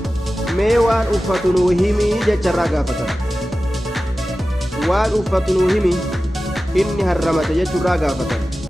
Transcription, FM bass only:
\new Staff \with { instrumentName = "FM bass" } { \clef bass \time 4/4 \key b \dorian \tempo 4 = 138 r16 a,,16 a,,16 a,,16 r16 a,,16 a,,16 a,,16 r16 a,,16 a,,16 a,,16 r16 a,,16 b,,16 a,,16 | r16 b,,16 b,,16 b,,16 r16 b,,16 b,,16 b,,16 r16 b,,16 b,,16 b,,16 r16 b,,16 b,,16 b,,16 | r16 b,,16 b,,16 b,,16 r16 b,,16 b,,16 b,,16 r16 b,,16 b,,16 b,,16 r16 b,,16 b,,16 b,,16 | r16 cis,16 cis,16 cis,16 r16 cis,16 cis,16 cis,16 r16 cis,16 cis,16 cis,16 r16 cis,16 cis,16 cis,16 |
r16 cis,16 cis,16 cis,16 r16 cis,16 cis,16 cis,16 r16 cis,16 cis,16 d,16 r16 cis,16 cis,16 cis,16 | }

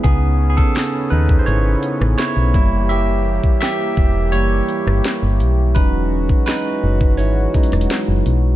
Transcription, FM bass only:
\new Staff \with { instrumentName = "FM bass" } { \clef bass \time 4/4 \key fis \dorian \tempo 4 = 84 cis,4 r8 dis,8 gis,,8 r16 a,,16 r16 b,,16 fis,,8~ | fis,,4 r8 e,,8 fis,,8 r16 g,,16 r16 g,,16 b,,8 | e,,4 r8 fis,,8 gis,,8 r16 e,,16 r16 fis,,16 b,,8 | }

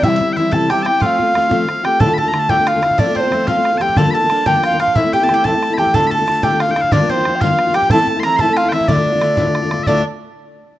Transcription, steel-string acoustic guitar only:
\new Staff \with { instrumentName = "Steel-string acoustic guitar" } { \time 6/8 \key f \major \tempo 4. = 122 <c e g c' e'>8 <g c' e'>8 <e g c' e'>8 <c e g c' e'>8 <e g c' e'>8 <g c' e'>8 | <f a c' f'>8 <a c' f'>8 <f a c' f'>8 <f a c' f'>8 <f a c' f'>8 <a c' f'>8 | \key d \minor <d, a, d a d' f'>16 <d a d' f'>8 <d a d' f'>16 <d a d' f'>8 <d, a, d a d' f'>16 <d a d' f'>8 <d a d' f'>16 <d a d' f'>8 | <f a c' f'>16 <a c' f'>8 <a c' f'>16 <f a c' f'>8 <f a c' f'>16 <a c' f'>8 <a c' f'>16 <f a c' f'>8 |
<g, d f bes d' f'>16 <f bes d' f'>8 <f bes d' f'>16 <f bes d' f'>8 <g, d f bes d' f'>16 <f bes d' f'>8 <f bes d' f'>16 <f bes d' f'>8 | <a, e a c' e'>16 <a c' e'>8 <a c' e'>16 <e a c' e'>8 <a, e a c' e'>16 <a c' e'>8 <a c' e'>16 <e a c' e'>8 | <d, a, d a d' f'>16 <d a d' f'>8 <d a d' f'>16 <d a d' f'>8 <d, a, d a d' f'>16 <d a d' f'>8 <d a d' f'>16 <d a d' f'>8 | <g, d f bes d' f'>16 <f bes d' f'>8 <f bes d' f'>16 <f bes d' f'>8 <g, d f bes d' f'>16 <f bes d' f'>8 <f bes d' f'>16 <f bes d' f'>8 |
<a, e a c' e'>16 <a c' e'>8 <a c' e'>16 <e a c' e'>8 <a, e a c' e'>16 <a c' e'>8 <a c' e'>16 <e a c' e'>8 | <d, a, d a d' f'>16 <d a d' f'>8 <d a d' f'>16 <d a d' f'>8 <d, a, d a d' f'>16 <d a d' f'>8 <d a d' f'>16 <d a d' f'>8 | <d, a, d a d' f'>8 r2 r8 | }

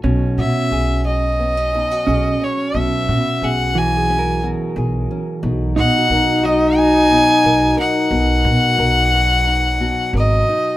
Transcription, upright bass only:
\new Staff \with { instrumentName = "Upright bass" } { \clef bass \time 4/4 \key fis \mixolydian \tempo 4 = 89 b,,8 b,8 b,,2 b,,8 r8 | b,,8 b,8 b,,2 b,,8 r8 | b,,8 b,8 b,,2 b,,8 r8 | b,,8 b,8 b,,2 gis,,8 r8 | }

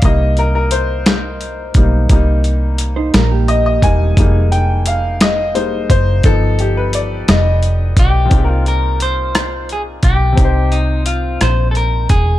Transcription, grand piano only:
<<
  \new Staff \with { instrumentName = "Grand piano" } { \time 6/8 \key c \phrygian \tempo 4. = 58 ees''8 bes'16 bes'16 c''4. r8 | r2 ees''16 ees''16 aes''8~ | aes''8 g''8 f''8 ees''8 c''8 c''8 | a'8 g'16 b'16 d''8 ees''4. |
<bes, c' ees' aes' bes' g''>2. | <c c' ees' c'' g''>2. | }
  \new Staff \with { instrumentName = "Grand piano" } { \time 6/8 \key c \phrygian <g bes ees'>2~ <g bes ees'>8 <g bes ees'>8 | <g bes ees'>2~ <g bes ees'>8 <g bes ees'>8 | <g aes bes ees'>2 <g aes bes ees'>8 r8 | <f b ees'>4. r4. |
r2. | r2. | }
>>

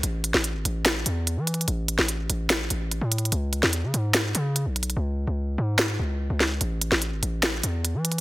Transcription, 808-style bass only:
\new Staff \with { instrumentName = "808-style bass" } { \clef bass \time 4/4 \key a \lydian \tempo 4 = 146 a,,8. a,,8 gis,,16 a,,4 e,8. e8. | a,,8. a,,8. a,,4 a,,8. a,8. | cis,8. e,8 cis16 gis,4 cis8. b,,8. | cis,8. cis,8. gis,4 cis,8. cis,8. |
a,,8. a,,8 gis,,16 a,,4 e,8. e8. | }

